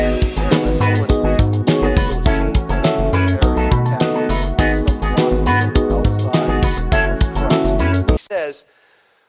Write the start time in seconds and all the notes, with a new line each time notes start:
Already playing: G#1 D#3 G#3 B3 D#4 F#4 G#4 D#5
0.07 muted clean electric guitar stroke, closed hi-hat
0.22 muted clean electric guitar stroke, kick, closed hi-hat
0.36 G#1 B3 F#4 G#4, closed hi-hat
0.51 B3 D#4 F#4 G#4 B4, muted clean electric guitar stroke, snare, closed hi-hat
0.66 G#1, muted clean electric guitar stroke, closed hi-hat
0.80 G#2 B3 F#4 B4, closed hi-hat
0.95 muted clean electric guitar stroke, closed hi-hat
1.09 B3 D#4 F#4 G#4 D#5, muted clean electric guitar stroke, kick, closed hi-hat
1.24 G#1 B3 F#4 G#4
1.39 G#2, muted clean electric guitar stroke, kick, closed hi-hat
1.53 muted clean electric guitar stroke, closed hi-hat
1.67 B3 D#4 F#4 G#4 C#5, snare, closed hi-hat
1.82 G#1 B3 F#4 G#4
1.96 F#1 B3 F#4 B4, kick, open hi-hat
2.11 E1, muted clean electric guitar stroke, closed hi-hat
2.25 F#1 E3 A3 C#4 E4 F#4 A4 E5, kick, closed hi-hat
2.41 muted clean electric guitar stroke
2.55 muted clean electric guitar stroke, kick, closed hi-hat
2.69 F#1 C#4 E4 A4, closed hi-hat
2.83 C#4 E4 F#4 A4 E5, muted clean electric guitar stroke, snare, closed hi-hat
2.98 F#1, muted clean electric guitar stroke
3.13 F#2 C#4 E4 B4, closed hi-hat
3.28 muted clean electric guitar stroke, closed hi-hat
3.41 B1 D#3 B3 D#4 F#4 A4 D#5, muted clean electric guitar stroke, kick, closed hi-hat
3.57 B1 B3 D#4 A4, closed hi-hat
3.71 B2 B5, muted clean electric guitar stroke, kick, closed hi-hat
3.86 A5, muted clean electric guitar stroke, closed hi-hat
4.00 B3 D#4 F#4 A4 D#5 F#5, snare, closed hi-hat
4.15 B3 D#4 A4
4.29 F#1 B3 D#4 B4 E5, open hi-hat
4.44 muted clean electric guitar stroke, closed hi-hat
4.58 G#1 G#3 B3 D#4 F#4 G#4 D#5, kick, closed hi-hat
4.73 muted clean electric guitar stroke
4.87 muted clean electric guitar stroke, kick, closed hi-hat
5.02 G#1 B3 F#4 G#4, closed hi-hat
5.17 B3 D#4 F#4 G#4 B4, muted clean electric guitar stroke, snare, closed hi-hat
5.32 G#1, muted clean electric guitar stroke
5.46 G#2 B3 F#4 B4, closed hi-hat
5.61 muted clean electric guitar stroke, closed hi-hat
5.75 B3 D#4 F#4 G#4 D#5, muted clean electric guitar stroke, kick, closed hi-hat
5.90 G#1, muted clean electric guitar stroke, closed hi-hat
6.05 G#2, kick, closed hi-hat
6.19 muted clean electric guitar stroke, closed hi-hat
6.33 B3 D#4 F#4 G#4 D#5, muted clean electric guitar stroke, snare, closed hi-hat
6.48 G#1 B3 F#4 G#4
6.63 F#1 B3 F#4 B4, kick, open hi-hat
6.77 E1, muted clean electric guitar stroke, closed hi-hat
6.92 F#1 E3 A3 C#4 E4 F#4 A4 E5, kick, closed hi-hat
7.06 muted clean electric guitar stroke
7.21 muted clean electric guitar stroke, kick, closed hi-hat
7.35 F#1 C#4 E4 A4, closed hi-hat
7.50 C#4 E4 F#4 A4 E5, muted clean electric guitar stroke, snare, closed hi-hat
7.64 F#1, muted clean electric guitar stroke, closed hi-hat
7.79 F#2 C#4 E4 B4, closed hi-hat
7.93 muted clean electric guitar stroke, closed hi-hat
8.08 B1 D#3 B3 D#4 F#4 A4 D#5, muted clean electric guitar stroke, kick, high tom